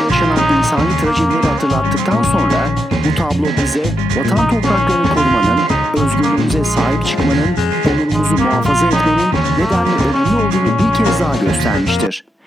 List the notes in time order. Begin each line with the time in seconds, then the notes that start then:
0.09 A#1 C#3 G#3 C#4 F4, kick, crash, high conga, low conga, shekere
0.23 F3 C#4 F4, closed hi-hat, shekere
0.36 G#3 C#4 D#4 F4, snare, closed hi-hat, high conga, shekere
0.51 D#3, snare, closed hi-hat, shekere
0.63 snare, closed hi-hat, high conga, shekere
0.77 D#2 F3 C#4 F4, kick, snare, high conga, shekere
0.89 C#3 G#3 C#4 F4, open hi-hat, low conga, shekere
1.04 A#3, kick, high conga, shekere
1.16 F2, closed hi-hat, shekere
1.30 C#4 F4, closed hi-hat, high conga, shekere
1.42 C#2 F3 G#3 F4, muted clean electric guitar stroke, kick, snare, closed hi-hat, low conga, shekere
1.57 C#4, snare, shekere
1.70 G#1, closed hi-hat, high conga, shekere
1.84 G3 C#4 F4, high conga, shekere
1.96 G#3 C#4 F4, closed hi-hat, low conga, shekere
2.11 A#2 G#3, closed hi-hat, shekere
2.23 A#1 C#3, kick, closed hi-hat, high conga, low conga, shekere
2.37 F3 C#4 F4, closed hi-hat, shekere
2.50 G#3 C#4 F4, snare, closed hi-hat, high conga, shekere
2.64 D#3, closed hi-hat, shekere
2.77 closed hi-hat, high conga, shekere
2.91 D#2 F3 C#4 F4, kick, snare, closed hi-hat, high conga, shekere
3.03 C#3 G#3 C#4 F4, open hi-hat, high conga, low conga, shekere
3.18 muted fingered electric bass stroke, kick, closed hi-hat, high conga, shekere
3.30 F2, closed hi-hat, shekere
3.44 C#4, muted clean electric guitar stroke, snare, closed hi-hat, high conga, shekere
3.56 C#2 F3 G#3 C#4 F4, kick, snare, closed hi-hat, shekere
3.72 snare, closed hi-hat, shekere
3.84 G#1 F3, closed hi-hat, high conga, shekere
3.97 G3 C#4 F4, shekere
4.10 G#3 C#4 F4, kick, closed hi-hat, low conga, shekere
4.24 A#2 G#3, closed hi-hat, shekere
4.37 A#1 C#3 D#4, kick, closed hi-hat, high conga, low conga, shekere
4.51 F3 C#4 F4, closed hi-hat, shekere
4.63 C#4 F4, snare, closed hi-hat, high conga, shekere
4.77 D#3, closed hi-hat, shekere
4.89 closed hi-hat, shekere
5.04 D#2 F3 C#4 F4, kick, snare, high conga, shekere
5.16 C#3 G#3 C#4 F4, open hi-hat, low conga, shekere
5.30 kick, high conga, shekere
5.43 F2, closed hi-hat, shekere
5.57 C#4 F4, snare, closed hi-hat, high conga, shekere
5.69 C#2 F3 G#3 C#4 D#4 F4, kick, snare, closed hi-hat, low conga, shekere
5.84 shekere
5.96 G#1 F3 C#4, closed hi-hat, high conga, shekere
6.10 G3 C#4 F4, high conga, shekere
6.23 G#3 A#3 C#4 F4, closed hi-hat, low conga, shekere
6.37 A#2 G#3, snare, closed hi-hat, shekere
6.49 A#1 C#3 G#3, kick, closed hi-hat, high conga, low conga, shekere
6.64 F3 C#4 F4, closed hi-hat, shekere
6.76 G#3 C#4 F4, snare, closed hi-hat, high conga, shekere
6.91 D#3, closed hi-hat, shekere
7.03 F3, snare, closed hi-hat, high conga, shekere
7.17 D#2 F3 C#4 F4, kick, snare, closed hi-hat, high conga, shekere
7.30 C#3 G#3 C#4 F4, snare, open hi-hat, high conga, low conga, shekere
7.44 muted fingered electric bass stroke, kick, closed hi-hat, high conga, shekere
7.56 F2 G#3, closed hi-hat, shekere
7.71 C#4 F4, closed hi-hat, high conga, shekere
7.82 C#2 F3 G#3 C#4 F4, kick, snare, closed hi-hat, shekere
7.97 closed hi-hat, shekere
8.09 G#1 G#3, muted clean electric guitar stroke, closed hi-hat, high conga, shekere
8.24 G3 C#4 F4, high conga, shekere
8.37 G#3 A#3 C#4 F4, kick, closed hi-hat, low conga, shekere
8.50 A#2 G#3, closed hi-hat, shekere
8.63 A#1 C#3 F4, kick, closed hi-hat, high conga, shekere
8.78 F3 C#4 F4, closed hi-hat, shekere
8.90 G#3 C#4 D#4 F4, snare, closed hi-hat, high conga, shekere
9.05 D#3, closed hi-hat, shekere
9.18 closed hi-hat, high conga, shekere
9.31 D#2 F3 C#4 F4, kick, snare, high conga, shekere
9.44 C#3 G#3 C#4 F4, open hi-hat, high conga, low conga, shekere
9.59 A#3, muted fingered electric bass stroke, kick, snare, high conga, shekere
9.72 F2, closed hi-hat, shekere
9.85 C#4 F4, snare, closed hi-hat, high conga, shekere
9.97 C#2 F3 G#3 C#4 F4, kick, snare, closed hi-hat, shekere
10.12 C#4, snare, shekere
10.25 G#1 F3, closed hi-hat, high conga, shekere
10.38 G3 C#4 F4, shekere
10.51 G#3 C#4 F4, closed hi-hat, low conga, shekere
10.66 A#2 G#3, closed hi-hat, shekere
10.79 A#1 C#3, kick, closed hi-hat, shekere
10.92 F3 C#4 F4, closed hi-hat, shekere
11.05 G#3 A#3 C#4 F4, snare, closed hi-hat, high conga, shekere
11.20 D#3, snare, closed hi-hat, shekere
11.32 F3, snare, closed hi-hat, shekere
11.46 D#2 F3 C#4 F4, kick, snare, closed hi-hat, high conga, shekere
11.59 C#3 G#3 C#4 F4, open hi-hat, high conga, low conga, shekere
11.73 G#3, kick, snare, closed hi-hat, high conga, shekere
11.86 F2 A#3, closed hi-hat, shekere
11.99 C#4 F4, closed hi-hat, high conga, shekere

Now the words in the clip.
yaşanan insani trajedileri hatırlattıktan sonra bu tablo bize vatan topraklarını korumanın, özgürlüğümüze sahip çıkmanın, onurumuzu muhafaza etmenin nedenli önemli olduğunu bir kez daha göstermiştir.